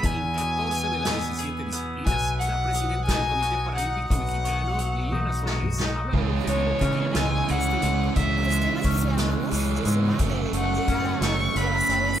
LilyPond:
<<
  \new Staff \with { instrumentName = "Glockenspiel" } { \time 6/8 \key cis \minor \tempo 4. = 59 e'''8 dis'''4 e'''4 e'''8 | fis'''4 dis'''4 dis'''8 dis'''8~ | dis'''8 cis'''4 dis'''4 dis'''8 | r8 cis'''4 e'''8 gis'''4 |
e'''4 cis'''8 fis'''4 e'''8 | r8 cis'''4 e'''8 fis'''4 | }
  \new Staff \with { instrumentName = "Violin" } { \time 6/8 \key cis \minor gis''2~ gis''8 r8 | gis''8 fis''4 gis''4 fis''8 | fis''2 r4 | r8 cis''4 gis''8 fis''4 |
e''4 r2 | r8 fis''4 cis'''8 b''4 | }
  \new Staff \with { instrumentName = "Clean electric guitar" } { \clef bass \time 6/8 \key cis \minor <e, e b gis'>8 b,8 e8 b8 gis'8 b8 | b,8 fis8 fis8 dis'8 fis'8 dis'8 | b,8 fis8 fis8 dis'8 fis'8 dis'8 | cis8 gis8 cis'8 gis8 e8 gis8 |
cis8 gis8 cis'8 gis8 e8 gis8 | fis,8 a8 cis'8 a8 fis8 a8 | }
  \new Staff \with { instrumentName = "Distorted electric guitar" } { \clef bass \time 6/8 \key cis \minor r2. | r2. | r2. | <cis e gis cis'>2 <cis e gis cis'>4 |
<cis e gis cis'>2 <cis e gis cis'>4 | <fis, cis fis a cis'>2 <fis, cis fis a cis'>4 | }
  \new Staff \with { instrumentName = "Fingered electric bass" } { \clef bass \time 6/8 \key cis \minor e,2. | b,,2. | b,,2. | cis,8 cis,8 cis8 cis,8 cis,8 cis,8 |
cis,4 cis,4 cis,8 gis,8 | fis,,8 fis,,8 fis,8 fis,,8 fis,,8 fis,,8 | }
  \new DrumStaff \with { instrumentName = "Drums" } \drummode { \time 6/8 <hh bd>8 hh8 hh8 <hh sn>8 hh8 hh8 | <hh bd>8 hh8 hh8 <hh bd sn>8 hh8 hh8 | <hh bd>8 hh8 hh8 tommh8 sn16 toml16 sn8 | <cymc bd>8 hh8 <hh bd>8 <hh sn>8 hh8 hh8 |
<hh bd>8 hh8 <hh bd>8 <hh sn>8 hh8 hh8 | <hh bd>8 hh8 <hh bd>8 <hh sn>8 hh8 hh8 | }
>>